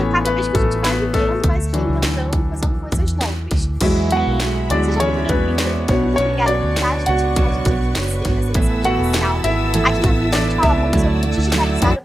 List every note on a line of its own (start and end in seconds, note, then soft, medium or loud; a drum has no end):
0.00 0.51 A1 medium
0.00 0.80 E3 soft
0.00 0.54 A3 soft
0.00 0.26 B3 medium
0.00 0.22 C#4 medium
0.00 0.25 B4 medium
0.00 0.27 C#5 medium
0.25 0.53 B3 medium
0.25 0.56 B4 medium
0.25 closed hi-hat medium
0.54 1.40 A1 medium
0.54 0.83 A3 medium
0.54 0.85 A4 medium
0.54 kick medium
0.54 closed hi-hat medium
0.83 1.12 B3 medium
0.83 1.14 B4 medium
0.83 snare medium
0.83 clap medium
0.83 closed hi-hat medium
1.13 3.48 A3 medium
1.13 3.47 A4 medium
1.13 kick medium
1.13 snare soft
1.13 closed hi-hat medium
1.44 1.85 D2 medium
1.44 kick medium
1.44 closed hi-hat medium
1.73 2.13 E3 soft
1.73 2.13 F#3 soft
1.73 2.13 D4 medium
1.73 closed hi-hat medium
1.88 2.02 C#2 medium
2.03 2.88 D2 medium
2.03 snare medium
2.03 clap medium
2.03 closed hi-hat medium
2.33 kick medium
2.33 closed hi-hat medium
2.63 kick medium
2.63 closed hi-hat medium
2.92 3.48 E2 medium
2.92 kick medium
2.92 closed hi-hat soft
3.08 closed hi-hat soft
3.21 snare loud
3.21 clap medium
3.21 closed hi-hat medium
3.51 3.79 D2 medium
3.51 kick medium
3.51 snare soft
3.51 closed hi-hat medium
3.81 4.11 E2 medium
3.81 4.23 E2 loud
3.81 4.11 E3 medium
3.81 4.21 F#3 soft
3.81 4.11 G#3 medium
3.81 4.21 G#3 soft
3.81 4.11 B3 medium
3.81 4.21 E4 medium
3.81 4.09 E4 medium
3.81 4.10 F#4 medium
3.81 5.88 G#4 medium
3.81 5.88 E5 medium
3.81 8.53 F#5 medium
3.81 5.88 B5 medium
3.81 kick loud
3.81 closed hi-hat medium
3.81 crash medium
4.11 4.38 G#3 soft
4.11 4.40 B3 soft
4.11 4.41 E4 medium
4.11 4.41 F#4 medium
4.11 4.67 F#4 medium
4.11 4.73 F#5 medium
4.11 closed hi-hat medium
4.27 4.68 B1 medium
4.40 4.70 G#3 medium
4.40 4.70 B3 medium
4.40 4.69 E4 medium
4.40 4.70 F#4 medium
4.40 snare medium
4.40 clap medium
4.40 closed hi-hat medium
4.70 5.26 D2 medium
4.70 4.97 F#3 soft
4.70 4.97 G#3 soft
4.70 4.99 G#3 soft
4.70 5.00 B3 soft
4.70 4.99 D4 medium
4.70 5.00 E4 soft
4.70 4.97 E4 soft
4.70 5.00 F#4 soft
4.70 5.01 D5 medium
4.70 closed hi-hat medium
4.99 5.29 E2 medium
4.99 5.30 E3 medium
4.99 5.30 G#3 medium
4.99 5.30 B3 medium
4.99 5.28 C#4 medium
4.99 5.29 E4 medium
4.99 5.30 F#4 medium
4.99 5.30 C#5 medium
4.99 closed hi-hat medium
5.29 5.85 E2 medium
5.29 5.57 G#3 soft
5.29 5.87 B3 medium
5.29 5.59 B3 soft
5.29 5.59 E4 medium
5.29 5.60 F#4 soft
5.29 6.21 B4 medium
5.29 kick medium
5.29 closed hi-hat medium
5.58 5.89 G#3 medium
5.58 5.89 B3 medium
5.58 5.89 E4 medium
5.58 5.89 F#4 medium
5.58 snare loud
5.58 clap medium
5.58 closed hi-hat medium
5.88 6.17 B1 medium
5.88 8.22 B2 medium
5.88 8.22 B3 soft
5.88 6.19 B3 soft
5.88 8.53 D4 medium
5.88 6.19 D4 soft
5.88 6.19 F#4 soft
5.88 10.89 B4 medium
5.88 6.19 C#5 medium
5.88 6.14 C#5 medium
5.88 8.54 C#6 medium
5.88 kick loud
5.88 snare soft
5.88 closed hi-hat medium
6.16 6.60 B1 loud
6.16 6.48 B2 medium
6.16 6.49 F#3 medium
6.16 6.49 B3 medium
6.16 6.46 C#4 medium
6.16 6.48 C#5 medium
6.16 closed hi-hat medium
6.20 6.48 D4 medium
6.20 6.47 F#4 medium
6.20 6.46 C#5 medium
6.46 6.75 B3 soft
6.46 7.04 D4 medium
6.46 6.76 D4 medium
6.46 6.77 F#4 medium
6.46 6.77 C#5 medium
6.46 7.08 D5 medium
6.46 closed hi-hat medium
6.63 7.04 D2 medium
6.76 7.07 B3 medium
6.76 7.07 D4 medium
6.76 7.07 F#4 medium
6.76 7.06 C#5 medium
6.76 snare medium
6.76 clap medium
6.76 closed hi-hat medium
7.06 7.63 C#2 medium
7.06 7.36 B3 soft
7.06 7.37 D4 soft
7.06 7.37 F#4 soft
7.06 8.23 F#4 medium
7.06 7.37 C#5 soft
7.06 8.22 F#5 medium
7.06 closed hi-hat medium
7.36 7.67 B2 medium
7.36 7.67 F#3 medium
7.36 7.67 B3 medium
7.36 7.67 D4 medium
7.36 7.66 F#4 medium
7.36 7.65 C#5 medium
7.36 kick medium
7.36 closed hi-hat medium
7.65 7.94 B1 medium
7.65 7.95 B3 soft
7.65 7.95 D4 soft
7.65 7.97 F#4 soft
7.65 7.96 C#5 medium
7.65 kick medium
7.65 closed hi-hat medium
7.95 8.24 F#1 medium
7.95 8.26 B3 medium
7.95 8.26 D4 medium
7.95 8.25 F#4 medium
7.95 8.24 C#5 medium
7.95 snare loud
7.95 clap medium
7.95 closed hi-hat medium
8.25 8.53 G#1 medium
8.25 8.55 B3 soft
8.25 8.56 D4 medium
8.25 8.56 F#4 soft
8.25 8.56 C#5 medium
8.25 kick medium
8.25 snare soft
8.25 closed hi-hat medium
8.54 8.97 A1 loud
8.54 8.85 A2 medium
8.54 8.85 E3 medium
8.54 8.86 B3 medium
8.54 8.85 E4 medium
8.54 8.83 A4 medium
8.54 10.90 E5 medium
8.54 10.90 A5 medium
8.54 10.90 E6 medium
8.54 kick loud
8.54 closed hi-hat medium
8.84 10.88 E3 soft
8.84 10.89 A3 soft
8.84 10.89 B3 medium
8.84 9.15 B3 medium
8.84 9.15 E4 medium
8.84 9.41 F#4 medium
8.84 9.15 A4 medium
8.84 9.41 F#5 loud
8.84 closed hi-hat medium
9.00 9.41 E1 medium
9.14 9.45 E3 medium
9.14 9.45 B3 medium
9.14 9.45 E4 medium
9.14 9.43 A4 medium
9.14 snare loud
9.14 clap medium
9.14 closed hi-hat medium
9.44 10.00 G#1 medium
9.44 9.74 B3 soft
9.44 10.23 E4 medium
9.44 9.74 E4 soft
9.44 9.74 A4 soft
9.44 10.22 E5 loud
9.44 closed hi-hat medium
9.74 10.04 A2 medium
9.74 10.04 E3 medium
9.74 10.04 B3 medium
9.74 10.04 E4 medium
9.74 10.02 A4 medium
9.74 closed hi-hat medium
10.03 10.59 A1 medium
10.03 10.33 B3 soft
10.03 10.34 E4 medium
10.03 10.33 A4 medium
10.03 kick loud
10.03 clap medium
10.03 closed hi-hat medium
10.24 10.33 E5 medium
10.33 10.63 E3 medium
10.33 10.64 B3 medium
10.33 10.61 D4 medium
10.33 10.64 E4 medium
10.33 10.62 A4 medium
10.33 10.61 D5 medium
10.33 snare loud
10.33 clap medium
10.33 closed hi-hat medium
10.63 10.91 C#2 medium
10.63 10.94 B3 soft
10.63 11.98 E4 medium
10.63 10.94 E4 soft
10.63 10.93 A4 medium
10.63 11.98 E5 medium
10.63 kick medium
10.63 snare soft
10.63 closed hi-hat medium
10.93 11.34 D2 loud
10.93 11.23 D3 medium
10.93 11.23 F#3 medium
10.93 11.24 A3 medium
10.93 11.24 D4 medium
10.93 11.22 E4 medium
10.93 11.98 D5 medium
10.93 11.98 F#5 medium
10.93 11.98 A5 medium
10.93 11.98 E6 medium
10.93 kick loud
10.93 closed hi-hat medium
11.23 11.53 A3 soft
11.23 11.53 D4 medium
11.23 11.53 E4 medium
11.23 closed hi-hat medium
11.38 11.79 D2 medium
11.52 11.82 F#3 medium
11.52 11.83 A3 medium
11.52 11.83 D4 medium
11.52 11.81 E4 medium
11.52 snare loud
11.52 clap medium
11.52 closed hi-hat medium
11.82 11.98 F#2 medium
11.82 11.98 E3 soft
11.82 11.98 F#3 soft
11.82 11.98 A3 soft
11.82 11.98 D4 medium
11.82 kick medium
11.82 closed hi-hat medium